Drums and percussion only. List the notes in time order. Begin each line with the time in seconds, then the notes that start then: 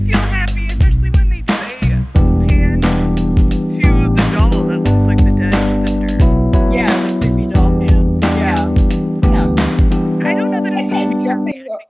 0.13 snare, clap, closed hi-hat
0.48 closed hi-hat
0.69 closed hi-hat
0.81 kick, closed hi-hat
1.14 kick, closed hi-hat
1.48 snare, clap, closed hi-hat
1.70 closed hi-hat
1.83 closed hi-hat
2.16 kick, closed hi-hat
2.49 kick, closed hi-hat
2.82 snare, clap, closed hi-hat
3.17 closed hi-hat
3.37 kick, closed hi-hat
3.51 closed hi-hat
3.84 kick, closed hi-hat
4.18 snare, clap, closed hi-hat
4.39 kick, closed hi-hat
4.52 closed hi-hat
4.86 closed hi-hat
5.18 kick, closed hi-hat
5.52 snare, clap, closed hi-hat
5.87 closed hi-hat
6.08 closed hi-hat
6.20 kick, closed hi-hat
6.53 kick, closed hi-hat
6.87 snare, clap, closed hi-hat
7.09 closed hi-hat
7.22 closed hi-hat
7.55 kick, closed hi-hat
7.88 kick, closed hi-hat
8.22 snare, clap, closed hi-hat
8.57 closed hi-hat
8.76 kick, closed hi-hat
8.91 closed hi-hat
9.23 kick, closed hi-hat
9.57 snare, clap, closed hi-hat
9.79 kick, closed hi-hat
9.92 closed hi-hat